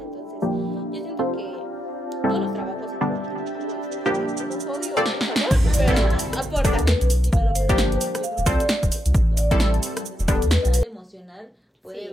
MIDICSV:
0, 0, Header, 1, 7, 480
1, 0, Start_track
1, 0, Key_signature, 0, "minor"
1, 0, Tempo, 454545
1, 57, Time_signature, 4, 2, 24, 8
1, 11438, End_track
2, 0, Start_track
2, 0, Title_t, "Vibraphone"
2, 0, Program_c, 0, 11
2, 6056, Note_on_c, 0, 74, 86
2, 6151, Note_off_c, 0, 74, 0
2, 7016, Note_on_c, 0, 69, 93
2, 7218, Note_off_c, 0, 69, 0
2, 7258, Note_on_c, 0, 71, 89
2, 7459, Note_off_c, 0, 71, 0
2, 7736, Note_on_c, 0, 77, 95
2, 7938, Note_off_c, 0, 77, 0
2, 7977, Note_on_c, 0, 72, 87
2, 8660, Note_off_c, 0, 72, 0
2, 8697, Note_on_c, 0, 77, 90
2, 8919, Note_off_c, 0, 77, 0
2, 8938, Note_on_c, 0, 74, 89
2, 9032, Note_off_c, 0, 74, 0
2, 9086, Note_on_c, 0, 74, 78
2, 9145, Note_off_c, 0, 74, 0
2, 9896, Note_on_c, 0, 74, 91
2, 9991, Note_off_c, 0, 74, 0
2, 10043, Note_on_c, 0, 74, 76
2, 10103, Note_off_c, 0, 74, 0
2, 10859, Note_on_c, 0, 69, 98
2, 11059, Note_off_c, 0, 69, 0
2, 11098, Note_on_c, 0, 71, 91
2, 11299, Note_off_c, 0, 71, 0
2, 11337, Note_on_c, 0, 71, 95
2, 11438, Note_off_c, 0, 71, 0
2, 11438, End_track
3, 0, Start_track
3, 0, Title_t, "Ambient pad"
3, 0, Program_c, 1, 92
3, 0, Note_on_c, 1, 62, 72
3, 0, Note_on_c, 1, 67, 68
3, 499, Note_on_c, 1, 77, 67
3, 1019, Note_on_c, 1, 60, 83
3, 1268, Note_on_c, 1, 65, 69
3, 1329, Note_on_c, 1, 74, 80
3, 1423, Note_off_c, 1, 77, 0
3, 1424, Note_off_c, 1, 62, 0
3, 1425, Note_off_c, 1, 67, 0
3, 1461, Note_on_c, 1, 81, 74
3, 1978, Note_off_c, 1, 65, 0
3, 2183, Note_on_c, 1, 67, 74
3, 2383, Note_off_c, 1, 74, 0
3, 2422, Note_on_c, 1, 76, 75
3, 2936, Note_on_c, 1, 62, 74
3, 2938, Note_off_c, 1, 60, 0
3, 3343, Note_off_c, 1, 81, 0
3, 3898, Note_off_c, 1, 76, 0
3, 4237, Note_on_c, 1, 77, 84
3, 5264, Note_off_c, 1, 67, 0
3, 5336, Note_off_c, 1, 77, 0
3, 5337, Note_off_c, 1, 62, 0
3, 11438, End_track
4, 0, Start_track
4, 0, Title_t, "Synth stab"
4, 0, Program_c, 2, 62
4, 444, Note_on_c, 2, 53, 94
4, 444, Note_on_c, 2, 62, 86
4, 444, Note_on_c, 2, 67, 101
4, 445, Note_on_c, 2, 58, 86
4, 1006, Note_off_c, 2, 53, 0
4, 1006, Note_off_c, 2, 58, 0
4, 1006, Note_off_c, 2, 62, 0
4, 1006, Note_off_c, 2, 67, 0
4, 1257, Note_on_c, 2, 60, 85
4, 1257, Note_on_c, 2, 65, 73
4, 1257, Note_on_c, 2, 69, 72
4, 1257, Note_on_c, 2, 72, 89
4, 1410, Note_off_c, 2, 60, 0
4, 1410, Note_off_c, 2, 65, 0
4, 1410, Note_off_c, 2, 69, 0
4, 1410, Note_off_c, 2, 72, 0
4, 2364, Note_on_c, 2, 55, 92
4, 2364, Note_on_c, 2, 60, 85
4, 2364, Note_on_c, 2, 64, 86
4, 2364, Note_on_c, 2, 69, 101
4, 2926, Note_off_c, 2, 55, 0
4, 2926, Note_off_c, 2, 60, 0
4, 2926, Note_off_c, 2, 64, 0
4, 2926, Note_off_c, 2, 69, 0
4, 3178, Note_on_c, 2, 50, 80
4, 3178, Note_on_c, 2, 55, 74
4, 3178, Note_on_c, 2, 59, 72
4, 3178, Note_on_c, 2, 62, 87
4, 3330, Note_off_c, 2, 50, 0
4, 3330, Note_off_c, 2, 55, 0
4, 3330, Note_off_c, 2, 59, 0
4, 3330, Note_off_c, 2, 62, 0
4, 4285, Note_on_c, 2, 53, 94
4, 4285, Note_on_c, 2, 58, 86
4, 4285, Note_on_c, 2, 62, 82
4, 4285, Note_on_c, 2, 67, 108
4, 4846, Note_off_c, 2, 53, 0
4, 4846, Note_off_c, 2, 58, 0
4, 4846, Note_off_c, 2, 62, 0
4, 4846, Note_off_c, 2, 67, 0
4, 5245, Note_on_c, 2, 60, 99
4, 5245, Note_on_c, 2, 65, 93
4, 5245, Note_on_c, 2, 69, 93
4, 5245, Note_on_c, 2, 74, 112
4, 5306, Note_off_c, 2, 60, 0
4, 5306, Note_off_c, 2, 65, 0
4, 5306, Note_off_c, 2, 69, 0
4, 5306, Note_off_c, 2, 74, 0
4, 6205, Note_on_c, 2, 55, 94
4, 6205, Note_on_c, 2, 60, 90
4, 6205, Note_on_c, 2, 64, 88
4, 6205, Note_on_c, 2, 69, 109
4, 6766, Note_off_c, 2, 69, 0
4, 6767, Note_off_c, 2, 55, 0
4, 6767, Note_off_c, 2, 60, 0
4, 6767, Note_off_c, 2, 64, 0
4, 7017, Note_on_c, 2, 50, 85
4, 7018, Note_on_c, 2, 55, 77
4, 7018, Note_on_c, 2, 59, 75
4, 7018, Note_on_c, 2, 62, 89
4, 7170, Note_off_c, 2, 50, 0
4, 7170, Note_off_c, 2, 55, 0
4, 7170, Note_off_c, 2, 59, 0
4, 7170, Note_off_c, 2, 62, 0
4, 8125, Note_on_c, 2, 53, 92
4, 8125, Note_on_c, 2, 58, 87
4, 8125, Note_on_c, 2, 62, 88
4, 8125, Note_on_c, 2, 67, 108
4, 8686, Note_off_c, 2, 53, 0
4, 8686, Note_off_c, 2, 62, 0
4, 8687, Note_off_c, 2, 58, 0
4, 8687, Note_off_c, 2, 67, 0
4, 8937, Note_on_c, 2, 60, 89
4, 8937, Note_on_c, 2, 65, 74
4, 8937, Note_on_c, 2, 69, 76
4, 8937, Note_on_c, 2, 72, 93
4, 9090, Note_off_c, 2, 60, 0
4, 9090, Note_off_c, 2, 65, 0
4, 9090, Note_off_c, 2, 69, 0
4, 9090, Note_off_c, 2, 72, 0
4, 10044, Note_on_c, 2, 55, 95
4, 10044, Note_on_c, 2, 60, 87
4, 10044, Note_on_c, 2, 64, 88
4, 10045, Note_on_c, 2, 69, 104
4, 10606, Note_off_c, 2, 55, 0
4, 10606, Note_off_c, 2, 60, 0
4, 10606, Note_off_c, 2, 64, 0
4, 10606, Note_off_c, 2, 69, 0
4, 10857, Note_on_c, 2, 50, 88
4, 10857, Note_on_c, 2, 55, 77
4, 10857, Note_on_c, 2, 59, 77
4, 10857, Note_on_c, 2, 62, 90
4, 11009, Note_off_c, 2, 55, 0
4, 11009, Note_off_c, 2, 59, 0
4, 11009, Note_off_c, 2, 62, 0
4, 11010, Note_off_c, 2, 50, 0
4, 11438, End_track
5, 0, Start_track
5, 0, Title_t, "Sub bass"
5, 0, Program_c, 3, 38
5, 5818, Note_on_c, 3, 33, 101
5, 6503, Note_off_c, 3, 33, 0
5, 6924, Note_on_c, 3, 28, 89
5, 7164, Note_on_c, 3, 40, 99
5, 7180, Note_off_c, 3, 28, 0
5, 7335, Note_off_c, 3, 40, 0
5, 7404, Note_on_c, 3, 35, 91
5, 7702, Note_off_c, 3, 35, 0
5, 7737, Note_on_c, 3, 31, 102
5, 8422, Note_off_c, 3, 31, 0
5, 8845, Note_on_c, 3, 26, 90
5, 8916, Note_off_c, 3, 26, 0
5, 8938, Note_on_c, 3, 36, 98
5, 9050, Note_off_c, 3, 36, 0
5, 9324, Note_on_c, 3, 26, 89
5, 9395, Note_off_c, 3, 26, 0
5, 9563, Note_on_c, 3, 36, 99
5, 9635, Note_off_c, 3, 36, 0
5, 9658, Note_on_c, 3, 33, 102
5, 10342, Note_off_c, 3, 33, 0
5, 10765, Note_on_c, 3, 28, 93
5, 11004, Note_on_c, 3, 40, 100
5, 11020, Note_off_c, 3, 28, 0
5, 11175, Note_off_c, 3, 40, 0
5, 11246, Note_on_c, 3, 35, 94
5, 11438, Note_off_c, 3, 35, 0
5, 11438, End_track
6, 0, Start_track
6, 0, Title_t, "Impact"
6, 0, Program_c, 4, 103
6, 5818, Note_on_c, 4, 60, 73
6, 7738, Note_off_c, 4, 60, 0
6, 11438, End_track
7, 0, Start_track
7, 0, Title_t, "Drums"
7, 58, Note_on_c, 9, 82, 40
7, 163, Note_off_c, 9, 82, 0
7, 205, Note_on_c, 9, 82, 20
7, 298, Note_off_c, 9, 82, 0
7, 298, Note_on_c, 9, 82, 67
7, 404, Note_off_c, 9, 82, 0
7, 445, Note_on_c, 9, 82, 28
7, 538, Note_off_c, 9, 82, 0
7, 538, Note_on_c, 9, 82, 38
7, 643, Note_off_c, 9, 82, 0
7, 684, Note_on_c, 9, 82, 20
7, 778, Note_off_c, 9, 82, 0
7, 778, Note_on_c, 9, 82, 67
7, 883, Note_off_c, 9, 82, 0
7, 925, Note_on_c, 9, 82, 28
7, 1019, Note_off_c, 9, 82, 0
7, 1019, Note_on_c, 9, 82, 41
7, 1124, Note_off_c, 9, 82, 0
7, 1166, Note_on_c, 9, 82, 20
7, 1258, Note_off_c, 9, 82, 0
7, 1258, Note_on_c, 9, 82, 69
7, 1364, Note_off_c, 9, 82, 0
7, 1406, Note_on_c, 9, 82, 28
7, 1499, Note_off_c, 9, 82, 0
7, 1499, Note_on_c, 9, 82, 38
7, 1604, Note_off_c, 9, 82, 0
7, 1646, Note_on_c, 9, 82, 19
7, 1738, Note_off_c, 9, 82, 0
7, 1738, Note_on_c, 9, 82, 70
7, 1844, Note_off_c, 9, 82, 0
7, 1886, Note_on_c, 9, 82, 28
7, 1980, Note_off_c, 9, 82, 0
7, 1980, Note_on_c, 9, 82, 39
7, 2085, Note_off_c, 9, 82, 0
7, 2127, Note_on_c, 9, 82, 21
7, 2219, Note_off_c, 9, 82, 0
7, 2219, Note_on_c, 9, 82, 73
7, 2325, Note_off_c, 9, 82, 0
7, 2367, Note_on_c, 9, 82, 29
7, 2460, Note_off_c, 9, 82, 0
7, 2460, Note_on_c, 9, 82, 41
7, 2566, Note_off_c, 9, 82, 0
7, 2607, Note_on_c, 9, 82, 20
7, 2700, Note_off_c, 9, 82, 0
7, 2700, Note_on_c, 9, 82, 67
7, 2806, Note_off_c, 9, 82, 0
7, 2847, Note_on_c, 9, 82, 30
7, 2939, Note_off_c, 9, 82, 0
7, 2939, Note_on_c, 9, 82, 42
7, 3045, Note_off_c, 9, 82, 0
7, 3086, Note_on_c, 9, 82, 20
7, 3179, Note_off_c, 9, 82, 0
7, 3179, Note_on_c, 9, 82, 66
7, 3284, Note_off_c, 9, 82, 0
7, 3326, Note_on_c, 9, 82, 28
7, 3419, Note_off_c, 9, 82, 0
7, 3419, Note_on_c, 9, 82, 41
7, 3525, Note_off_c, 9, 82, 0
7, 3566, Note_on_c, 9, 82, 20
7, 3659, Note_off_c, 9, 82, 0
7, 3659, Note_on_c, 9, 82, 71
7, 3764, Note_off_c, 9, 82, 0
7, 3806, Note_on_c, 9, 82, 29
7, 3899, Note_off_c, 9, 82, 0
7, 3899, Note_on_c, 9, 82, 39
7, 4004, Note_off_c, 9, 82, 0
7, 4045, Note_on_c, 9, 82, 21
7, 4138, Note_off_c, 9, 82, 0
7, 4138, Note_on_c, 9, 82, 74
7, 4243, Note_off_c, 9, 82, 0
7, 4285, Note_on_c, 9, 82, 31
7, 4377, Note_off_c, 9, 82, 0
7, 4377, Note_on_c, 9, 82, 43
7, 4483, Note_off_c, 9, 82, 0
7, 4525, Note_on_c, 9, 82, 21
7, 4617, Note_off_c, 9, 82, 0
7, 4617, Note_on_c, 9, 82, 67
7, 4723, Note_off_c, 9, 82, 0
7, 4765, Note_on_c, 9, 82, 31
7, 4858, Note_off_c, 9, 82, 0
7, 4858, Note_on_c, 9, 82, 44
7, 4964, Note_off_c, 9, 82, 0
7, 5006, Note_on_c, 9, 82, 21
7, 5099, Note_off_c, 9, 82, 0
7, 5099, Note_on_c, 9, 82, 75
7, 5204, Note_off_c, 9, 82, 0
7, 5246, Note_on_c, 9, 82, 29
7, 5339, Note_on_c, 9, 38, 64
7, 5351, Note_off_c, 9, 82, 0
7, 5445, Note_off_c, 9, 38, 0
7, 5499, Note_on_c, 9, 38, 75
7, 5605, Note_off_c, 9, 38, 0
7, 5659, Note_on_c, 9, 38, 94
7, 5764, Note_off_c, 9, 38, 0
7, 5818, Note_on_c, 9, 36, 122
7, 5819, Note_on_c, 9, 49, 104
7, 5819, Note_on_c, 9, 82, 42
7, 5924, Note_off_c, 9, 36, 0
7, 5925, Note_off_c, 9, 49, 0
7, 5925, Note_off_c, 9, 82, 0
7, 6058, Note_on_c, 9, 46, 118
7, 6058, Note_on_c, 9, 82, 77
7, 6164, Note_off_c, 9, 46, 0
7, 6164, Note_off_c, 9, 82, 0
7, 6205, Note_on_c, 9, 36, 104
7, 6206, Note_on_c, 9, 42, 69
7, 6206, Note_on_c, 9, 82, 31
7, 6299, Note_off_c, 9, 82, 0
7, 6299, Note_on_c, 9, 38, 124
7, 6299, Note_on_c, 9, 82, 42
7, 6311, Note_off_c, 9, 36, 0
7, 6312, Note_off_c, 9, 42, 0
7, 6404, Note_off_c, 9, 38, 0
7, 6404, Note_off_c, 9, 82, 0
7, 6446, Note_on_c, 9, 42, 37
7, 6539, Note_on_c, 9, 46, 110
7, 6539, Note_on_c, 9, 82, 69
7, 6551, Note_off_c, 9, 42, 0
7, 6645, Note_off_c, 9, 46, 0
7, 6645, Note_off_c, 9, 82, 0
7, 6686, Note_on_c, 9, 37, 72
7, 6686, Note_on_c, 9, 42, 69
7, 6686, Note_on_c, 9, 82, 29
7, 6779, Note_off_c, 9, 82, 0
7, 6779, Note_on_c, 9, 82, 44
7, 6792, Note_off_c, 9, 37, 0
7, 6792, Note_off_c, 9, 42, 0
7, 6885, Note_off_c, 9, 82, 0
7, 6927, Note_on_c, 9, 82, 30
7, 7018, Note_on_c, 9, 36, 98
7, 7019, Note_off_c, 9, 82, 0
7, 7019, Note_on_c, 9, 37, 73
7, 7019, Note_on_c, 9, 46, 111
7, 7019, Note_on_c, 9, 82, 72
7, 7123, Note_off_c, 9, 36, 0
7, 7125, Note_off_c, 9, 37, 0
7, 7125, Note_off_c, 9, 46, 0
7, 7125, Note_off_c, 9, 82, 0
7, 7166, Note_on_c, 9, 42, 66
7, 7166, Note_on_c, 9, 82, 30
7, 7259, Note_off_c, 9, 82, 0
7, 7259, Note_on_c, 9, 38, 127
7, 7259, Note_on_c, 9, 82, 42
7, 7272, Note_off_c, 9, 42, 0
7, 7365, Note_off_c, 9, 38, 0
7, 7365, Note_off_c, 9, 82, 0
7, 7406, Note_on_c, 9, 42, 54
7, 7406, Note_on_c, 9, 82, 28
7, 7498, Note_off_c, 9, 82, 0
7, 7498, Note_on_c, 9, 46, 116
7, 7498, Note_on_c, 9, 82, 73
7, 7512, Note_off_c, 9, 42, 0
7, 7604, Note_off_c, 9, 46, 0
7, 7604, Note_off_c, 9, 82, 0
7, 7646, Note_on_c, 9, 42, 67
7, 7646, Note_on_c, 9, 82, 31
7, 7737, Note_on_c, 9, 36, 127
7, 7738, Note_off_c, 9, 82, 0
7, 7738, Note_on_c, 9, 82, 41
7, 7751, Note_off_c, 9, 42, 0
7, 7843, Note_off_c, 9, 36, 0
7, 7843, Note_off_c, 9, 82, 0
7, 7977, Note_on_c, 9, 46, 106
7, 7977, Note_on_c, 9, 82, 71
7, 8083, Note_off_c, 9, 46, 0
7, 8083, Note_off_c, 9, 82, 0
7, 8124, Note_on_c, 9, 36, 105
7, 8125, Note_on_c, 9, 42, 64
7, 8125, Note_on_c, 9, 82, 32
7, 8219, Note_off_c, 9, 82, 0
7, 8219, Note_on_c, 9, 38, 123
7, 8219, Note_on_c, 9, 82, 42
7, 8230, Note_off_c, 9, 36, 0
7, 8231, Note_off_c, 9, 42, 0
7, 8324, Note_off_c, 9, 38, 0
7, 8324, Note_off_c, 9, 82, 0
7, 8365, Note_on_c, 9, 42, 36
7, 8459, Note_on_c, 9, 46, 108
7, 8459, Note_on_c, 9, 82, 72
7, 8471, Note_off_c, 9, 42, 0
7, 8564, Note_off_c, 9, 46, 0
7, 8564, Note_off_c, 9, 82, 0
7, 8605, Note_on_c, 9, 37, 74
7, 8605, Note_on_c, 9, 42, 64
7, 8605, Note_on_c, 9, 82, 31
7, 8698, Note_off_c, 9, 82, 0
7, 8698, Note_on_c, 9, 82, 44
7, 8711, Note_off_c, 9, 37, 0
7, 8711, Note_off_c, 9, 42, 0
7, 8803, Note_off_c, 9, 82, 0
7, 8845, Note_on_c, 9, 82, 29
7, 8937, Note_off_c, 9, 82, 0
7, 8937, Note_on_c, 9, 36, 104
7, 8937, Note_on_c, 9, 37, 72
7, 8937, Note_on_c, 9, 46, 108
7, 8937, Note_on_c, 9, 82, 76
7, 9043, Note_off_c, 9, 36, 0
7, 9043, Note_off_c, 9, 37, 0
7, 9043, Note_off_c, 9, 46, 0
7, 9043, Note_off_c, 9, 82, 0
7, 9085, Note_on_c, 9, 42, 64
7, 9085, Note_on_c, 9, 82, 30
7, 9177, Note_off_c, 9, 82, 0
7, 9177, Note_on_c, 9, 38, 127
7, 9177, Note_on_c, 9, 82, 40
7, 9190, Note_off_c, 9, 42, 0
7, 9282, Note_off_c, 9, 38, 0
7, 9282, Note_off_c, 9, 82, 0
7, 9324, Note_on_c, 9, 36, 60
7, 9324, Note_on_c, 9, 42, 55
7, 9324, Note_on_c, 9, 82, 29
7, 9417, Note_off_c, 9, 82, 0
7, 9417, Note_on_c, 9, 46, 113
7, 9417, Note_on_c, 9, 82, 73
7, 9430, Note_off_c, 9, 36, 0
7, 9430, Note_off_c, 9, 42, 0
7, 9523, Note_off_c, 9, 46, 0
7, 9523, Note_off_c, 9, 82, 0
7, 9564, Note_on_c, 9, 42, 64
7, 9564, Note_on_c, 9, 82, 31
7, 9657, Note_on_c, 9, 36, 127
7, 9658, Note_off_c, 9, 82, 0
7, 9658, Note_on_c, 9, 82, 44
7, 9670, Note_off_c, 9, 42, 0
7, 9763, Note_off_c, 9, 36, 0
7, 9763, Note_off_c, 9, 82, 0
7, 9898, Note_on_c, 9, 46, 103
7, 9898, Note_on_c, 9, 82, 73
7, 10003, Note_off_c, 9, 46, 0
7, 10003, Note_off_c, 9, 82, 0
7, 10044, Note_on_c, 9, 36, 108
7, 10045, Note_on_c, 9, 42, 64
7, 10045, Note_on_c, 9, 82, 31
7, 10137, Note_off_c, 9, 82, 0
7, 10137, Note_on_c, 9, 38, 122
7, 10137, Note_on_c, 9, 82, 40
7, 10150, Note_off_c, 9, 36, 0
7, 10151, Note_off_c, 9, 42, 0
7, 10243, Note_off_c, 9, 38, 0
7, 10243, Note_off_c, 9, 82, 0
7, 10286, Note_on_c, 9, 42, 36
7, 10378, Note_on_c, 9, 46, 102
7, 10378, Note_on_c, 9, 82, 73
7, 10391, Note_off_c, 9, 42, 0
7, 10484, Note_off_c, 9, 46, 0
7, 10484, Note_off_c, 9, 82, 0
7, 10526, Note_on_c, 9, 37, 69
7, 10526, Note_on_c, 9, 42, 63
7, 10526, Note_on_c, 9, 82, 31
7, 10618, Note_off_c, 9, 82, 0
7, 10618, Note_on_c, 9, 82, 45
7, 10631, Note_off_c, 9, 37, 0
7, 10631, Note_off_c, 9, 42, 0
7, 10724, Note_off_c, 9, 82, 0
7, 10766, Note_on_c, 9, 82, 31
7, 10858, Note_on_c, 9, 36, 109
7, 10859, Note_off_c, 9, 82, 0
7, 10859, Note_on_c, 9, 37, 69
7, 10859, Note_on_c, 9, 46, 104
7, 10859, Note_on_c, 9, 82, 75
7, 10963, Note_off_c, 9, 36, 0
7, 10964, Note_off_c, 9, 37, 0
7, 10964, Note_off_c, 9, 46, 0
7, 10964, Note_off_c, 9, 82, 0
7, 11006, Note_on_c, 9, 42, 64
7, 11006, Note_on_c, 9, 82, 32
7, 11099, Note_off_c, 9, 82, 0
7, 11099, Note_on_c, 9, 38, 125
7, 11099, Note_on_c, 9, 82, 42
7, 11111, Note_off_c, 9, 42, 0
7, 11204, Note_off_c, 9, 38, 0
7, 11204, Note_off_c, 9, 82, 0
7, 11246, Note_on_c, 9, 42, 51
7, 11246, Note_on_c, 9, 82, 28
7, 11338, Note_off_c, 9, 82, 0
7, 11338, Note_on_c, 9, 46, 107
7, 11338, Note_on_c, 9, 82, 76
7, 11351, Note_off_c, 9, 42, 0
7, 11438, Note_off_c, 9, 46, 0
7, 11438, Note_off_c, 9, 82, 0
7, 11438, End_track
0, 0, End_of_file